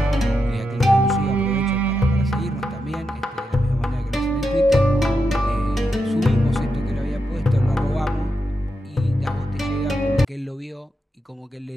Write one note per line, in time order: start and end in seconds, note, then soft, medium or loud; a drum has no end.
0.00 0.47 G1 loud
0.00 0.23 D3 medium
0.00 0.12 D4 medium
0.13 0.20 C#4 medium
0.21 0.82 A#2 medium
0.21 0.83 A#3 medium
0.21 darbuka ka soft
0.80 1.98 G1 medium
0.80 2.92 G3 loud
0.80 2.89 G4 medium
0.80 darbuka dum medium
1.10 darbuka tek medium
1.27 darbuka ka soft
1.57 darbuka ka soft
1.73 darbuka ka soft
2.02 3.19 D2 medium
2.02 darbuka dum medium
2.33 darbuka tek medium
2.63 darbuka tek medium
2.94 darbuka tek medium
3.09 darbuka ka medium
3.23 darbuka tek medium
3.38 darbuka ka medium
3.53 4.70 G1 medium
3.53 8.96 G2 medium
3.53 darbuka dum medium
3.84 darbuka tek medium
3.99 darbuka ka soft
4.13 4.42 D4 medium
4.43 4.72 C#4 medium
4.43 darbuka ka soft
4.72 5.91 G1 loud
4.72 5.01 D4 medium
4.72 darbuka dum medium
5.02 5.31 E4 medium
5.02 darbuka tek medium
5.31 5.80 D4 medium
5.31 darbuka tek medium
5.65 darbuka ka soft
5.77 5.92 A#3 medium
5.93 6.22 A3 medium
6.22 7.42 G1 medium
6.22 7.41 A#3 medium
6.22 darbuka dum loud
6.56 darbuka tek medium
6.71 darbuka ka soft
7.16 darbuka ka soft
7.46 8.63 G1 medium
7.46 darbuka dum medium
7.77 darbuka tek medium
8.07 darbuka tek medium
8.38 darbuka ka soft
8.68 darbuka ka soft
8.97 10.14 G1 medium
8.97 10.25 G2 medium
8.97 darbuka dum medium
9.27 darbuka tek medium
9.42 darbuka ka soft
9.59 9.87 D4 medium
9.88 10.19 C#4 medium
9.88 darbuka ka soft
10.18 10.25 G1 loud
10.18 10.25 D4 medium
10.18 darbuka dum medium